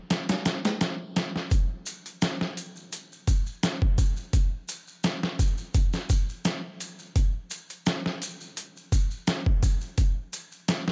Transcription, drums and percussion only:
0.10 snare loud
0.10 closed hi-hat medium
0.29 snare loud
0.29 closed hi-hat medium
0.45 snare loud
0.45 closed hi-hat medium
0.65 snare loud
0.65 closed hi-hat medium
0.81 snare loud
0.81 closed hi-hat medium
1.16 snare loud
1.16 closed hi-hat medium
1.36 snare soft
1.51 kick loud
1.51 closed hi-hat medium
1.51 maracas soft
1.86 closed hi-hat medium
1.86 maracas loud
2.06 closed hi-hat soft
2.06 maracas soft
2.22 snare loud
2.22 closed hi-hat medium
2.22 maracas medium
2.41 snare soft
2.57 closed hi-hat medium
2.57 maracas medium
2.76 maracas soft
2.93 closed hi-hat medium
2.93 maracas soft
3.12 maracas soft
3.27 kick medium
3.27 closed hi-hat medium
3.27 maracas medium
3.46 maracas soft
3.63 snare loud
3.63 closed hi-hat medium
3.63 maracas medium
3.82 kick medium
3.98 kick medium
3.98 closed hi-hat medium
3.98 maracas medium
4.17 maracas soft
4.33 kick loud
4.33 closed hi-hat medium
4.33 maracas medium
4.68 closed hi-hat medium
4.68 maracas medium
4.87 maracas soft
5.03 snare loud
5.03 closed hi-hat medium
5.03 maracas soft
5.23 snare medium
5.39 kick medium
5.39 closed hi-hat medium
5.39 maracas medium
5.58 maracas soft
5.74 kick loud
5.74 closed hi-hat medium
5.74 maracas soft
5.93 snare soft
5.93 maracas soft
6.10 kick loud
6.10 closed hi-hat medium
6.10 maracas medium
6.29 maracas soft
6.45 snare loud
6.45 closed hi-hat medium
6.45 maracas medium
6.80 closed hi-hat medium
6.80 maracas medium
6.99 maracas soft
7.16 kick loud
7.16 closed hi-hat medium
7.16 maracas medium
7.50 closed hi-hat medium
7.50 maracas medium
7.70 closed hi-hat soft
7.70 maracas soft
7.86 snare loud
7.86 closed hi-hat medium
7.86 maracas soft
8.06 snare soft
8.22 closed hi-hat medium
8.22 maracas loud
8.41 maracas soft
8.57 closed hi-hat medium
8.57 maracas soft
8.77 maracas soft
8.92 kick medium
8.92 closed hi-hat medium
8.92 maracas medium
9.11 maracas soft
9.27 snare loud
9.27 closed hi-hat medium
9.27 maracas medium
9.46 kick medium
9.63 kick medium
9.63 closed hi-hat medium
9.63 maracas loud
9.81 maracas soft
9.98 kick loud
9.98 closed hi-hat medium
9.98 maracas soft
10.33 closed hi-hat medium
10.33 maracas loud
10.52 maracas soft
10.68 snare loud
10.68 closed hi-hat medium
10.68 maracas medium
10.88 snare medium

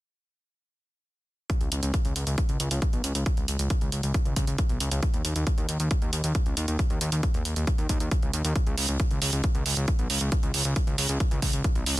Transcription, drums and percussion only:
1.50 kick loud
1.50 closed hi-hat medium
1.61 closed hi-hat soft
1.72 closed hi-hat medium
1.83 closed hi-hat soft
1.94 kick loud
1.94 closed hi-hat soft
2.05 closed hi-hat soft
2.16 closed hi-hat medium
2.27 closed hi-hat medium
2.38 kick loud
2.38 closed hi-hat soft
2.49 closed hi-hat soft
2.60 closed hi-hat medium
2.71 closed hi-hat soft
2.82 kick loud
2.82 closed hi-hat soft
2.93 closed hi-hat soft
3.04 closed hi-hat medium
3.15 closed hi-hat soft
3.26 kick loud
3.26 closed hi-hat soft
3.37 closed hi-hat soft
3.48 closed hi-hat medium
3.59 closed hi-hat soft
3.70 kick loud
3.70 closed hi-hat soft
3.81 closed hi-hat soft
3.92 closed hi-hat medium
4.03 closed hi-hat soft
4.14 kick loud
4.14 closed hi-hat soft
4.25 closed hi-hat soft
4.36 kick medium
4.36 closed hi-hat medium
4.47 closed hi-hat soft
4.58 kick loud
4.58 closed hi-hat soft
4.69 closed hi-hat soft
4.80 closed hi-hat medium
4.91 closed hi-hat soft
5.03 kick loud
5.03 closed hi-hat soft
5.14 closed hi-hat soft
5.25 closed hi-hat medium
5.36 closed hi-hat soft
5.47 kick loud
5.47 closed hi-hat soft
5.58 closed hi-hat soft
5.69 closed hi-hat medium
5.80 closed hi-hat soft
5.91 kick loud
5.91 closed hi-hat soft
6.02 closed hi-hat soft
6.13 closed hi-hat medium
6.24 closed hi-hat soft
6.35 kick loud
6.35 closed hi-hat soft
6.46 closed hi-hat soft
6.57 closed hi-hat medium
6.68 closed hi-hat soft
6.79 kick loud
6.79 closed hi-hat soft
6.90 closed hi-hat soft
7.01 closed hi-hat medium
7.12 closed hi-hat soft
7.23 kick loud
7.23 closed hi-hat soft
7.34 closed hi-hat soft
7.45 closed hi-hat medium
7.56 closed hi-hat soft
7.67 kick loud
7.67 closed hi-hat soft
7.78 closed hi-hat soft
7.89 kick medium
7.89 closed hi-hat medium
8.00 closed hi-hat soft
8.11 kick loud
8.11 closed hi-hat soft
8.22 closed hi-hat soft
8.33 closed hi-hat medium
8.45 closed hi-hat soft
8.56 kick loud
8.56 closed hi-hat soft
8.67 closed hi-hat soft
8.78 open hi-hat loud
9.00 kick loud
9.00 closed hi-hat soft
9.11 closed hi-hat soft
9.22 open hi-hat loud
9.33 closed hi-hat soft
9.44 kick loud
9.44 closed hi-hat soft
9.55 closed hi-hat soft
9.66 open hi-hat medium
9.77 closed hi-hat soft
9.88 kick loud
9.88 closed hi-hat soft
9.99 closed hi-hat soft
10.10 open hi-hat loud
10.21 closed hi-hat soft
10.32 kick loud
10.32 closed hi-hat soft
10.43 closed hi-hat soft
10.54 open hi-hat loud
10.65 closed hi-hat soft
10.76 kick loud
10.76 closed hi-hat soft
10.87 closed hi-hat soft
10.98 open hi-hat loud
11.09 closed hi-hat medium
11.20 kick loud
11.20 closed hi-hat soft
11.31 closed hi-hat soft
11.42 kick medium
11.42 open hi-hat medium
11.53 closed hi-hat soft
11.64 kick loud
11.64 closed hi-hat soft
11.75 closed hi-hat soft
11.86 open hi-hat medium

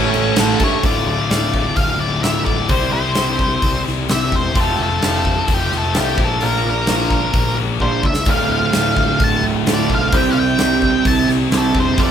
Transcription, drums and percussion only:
0.14 crash medium
0.36 snare loud
0.36 crash medium
0.60 kick medium
0.60 crash medium
0.83 kick loud
0.83 open hi-hat medium
1.31 snare loud
1.31 open hi-hat medium
1.54 kick medium
1.76 kick loud
1.76 open hi-hat medium
2.23 snare loud
2.23 open hi-hat medium
2.46 kick medium
2.69 kick loud
2.69 open hi-hat medium
3.15 snare loud
3.15 open hi-hat medium
3.39 kick medium
3.62 kick loud
3.62 open hi-hat medium
3.87 snare soft
4.09 snare loud
4.09 open hi-hat medium
4.32 kick medium
4.55 kick loud
4.55 open hi-hat medium
5.02 snare loud
5.02 open hi-hat medium
5.25 kick medium
5.48 kick loud
5.48 open hi-hat medium
5.72 snare soft
5.94 snare loud
5.94 open hi-hat medium
6.18 kick loud
6.41 open hi-hat medium
6.87 snare loud
6.87 open hi-hat medium
7.10 kick medium
7.33 kick loud
7.33 open hi-hat medium
7.80 kick medium
8.03 kick medium
8.14 snare medium
8.25 kick loud
8.25 open hi-hat medium
8.73 snare loud
8.73 open hi-hat medium
8.97 kick medium
9.20 kick loud
9.20 open hi-hat soft
9.66 snare loud
9.66 open hi-hat medium
9.90 kick medium
10.12 kick loud
10.12 open hi-hat medium
10.58 snare loud
10.58 open hi-hat medium
10.82 kick medium
11.05 kick loud
11.05 open hi-hat medium
11.29 snare soft
11.52 snare loud
11.52 open hi-hat medium
11.75 kick medium
11.98 kick loud
11.98 open hi-hat medium

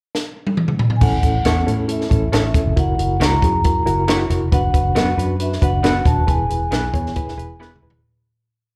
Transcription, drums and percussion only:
0.15 snare medium
0.47 high tom medium
0.57 mid tom medium
0.68 mid tom medium
0.79 floor tom loud
0.90 floor tom medium
1.01 kick medium
1.01 crash medium
1.23 kick medium
1.23 closed hi-hat medium
1.45 snare loud
1.45 closed hi-hat medium
1.68 closed hi-hat medium
1.89 closed hi-hat medium
2.01 snare soft
2.11 kick medium
2.11 closed hi-hat medium
2.33 snare loud
2.33 closed hi-hat medium
2.54 kick loud
2.54 closed hi-hat medium
2.77 kick medium
2.77 closed hi-hat medium
2.99 closed hi-hat medium
3.21 snare loud
3.21 closed hi-hat medium
3.42 kick medium
3.42 closed hi-hat medium
3.64 kick medium
3.64 closed hi-hat medium
3.87 closed hi-hat medium
4.08 snare loud
4.08 closed hi-hat medium
4.30 closed hi-hat medium
4.52 kick loud
4.52 closed hi-hat medium
4.74 kick medium
4.74 closed hi-hat medium
4.96 snare loud
4.96 closed hi-hat medium
5.19 closed hi-hat medium
5.40 closed hi-hat medium
5.53 snare soft
5.62 kick medium
5.62 closed hi-hat medium
5.84 snare loud
5.84 closed hi-hat medium
6.05 kick loud
6.05 closed hi-hat medium
6.28 kick loud
6.28 closed hi-hat medium
6.50 closed hi-hat medium
6.72 snare loud
6.72 closed hi-hat medium
6.94 kick medium
6.94 closed hi-hat medium
7.06 snare soft
7.16 kick medium
7.16 closed hi-hat medium
7.29 snare soft
7.39 closed hi-hat medium
7.62 snare medium
7.76 mid tom medium
7.90 floor tom loud

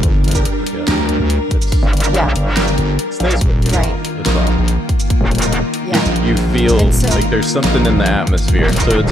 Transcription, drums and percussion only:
0.03 kick loud
0.03 closed hi-hat medium
0.24 closed hi-hat soft
0.28 closed hi-hat medium
0.31 kick medium
0.31 closed hi-hat medium
0.31 shaker medium
0.45 closed hi-hat medium
0.67 open hi-hat medium
0.88 snare loud
0.88 closed hi-hat medium
1.09 closed hi-hat medium
1.30 closed hi-hat medium
1.51 kick loud
1.51 closed hi-hat medium
1.62 closed hi-hat soft
1.62 shaker soft
1.72 kick loud
1.72 closed hi-hat medium
1.93 closed hi-hat soft
1.97 closed hi-hat medium
2.00 closed hi-hat medium
2.00 shaker medium
2.14 closed hi-hat medium
2.36 open hi-hat medium
2.57 snare loud
2.57 closed hi-hat medium
2.67 shaker soft
2.78 closed hi-hat medium
2.99 closed hi-hat medium
3.20 closed hi-hat medium
3.31 closed hi-hat soft
3.31 shaker medium
3.41 kick loud
3.41 closed hi-hat medium
3.62 closed hi-hat soft
3.66 closed hi-hat medium
3.69 kick medium
3.69 closed hi-hat medium
3.69 shaker medium
3.83 closed hi-hat medium
4.05 open hi-hat medium
4.26 snare loud
4.26 closed hi-hat medium
4.47 closed hi-hat soft
4.68 closed hi-hat medium
4.89 kick loud
4.89 closed hi-hat medium
5.00 closed hi-hat soft
5.00 shaker medium
5.10 kick loud
5.10 closed hi-hat medium
5.31 closed hi-hat soft
5.35 closed hi-hat medium
5.38 closed hi-hat medium
5.38 shaker medium
5.52 closed hi-hat medium
5.74 open hi-hat medium
5.95 snare loud
5.95 closed hi-hat medium
6.05 shaker medium
6.16 closed hi-hat medium
6.37 closed hi-hat medium
6.58 closed hi-hat soft
6.69 closed hi-hat soft
6.69 shaker medium
6.79 kick loud
6.79 closed hi-hat medium
7.00 closed hi-hat soft
7.04 closed hi-hat medium
7.07 kick medium
7.07 closed hi-hat medium
7.07 shaker medium
7.22 closed hi-hat medium
7.43 open hi-hat medium
7.64 snare loud
7.64 closed hi-hat medium
7.85 closed hi-hat medium
8.06 closed hi-hat medium
8.27 kick loud
8.27 closed hi-hat medium
8.38 closed hi-hat soft
8.38 shaker medium
8.48 kick loud
8.48 closed hi-hat medium
8.69 snare medium
8.69 closed hi-hat soft
8.73 closed hi-hat medium
8.76 kick medium
8.76 closed hi-hat medium
8.76 shaker medium
8.90 closed hi-hat medium

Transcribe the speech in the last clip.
will never forget. It's yeah It stays with you. Right. awful. It's awful. Yeah You, you feel so- like there's something in the atmosphere. So it's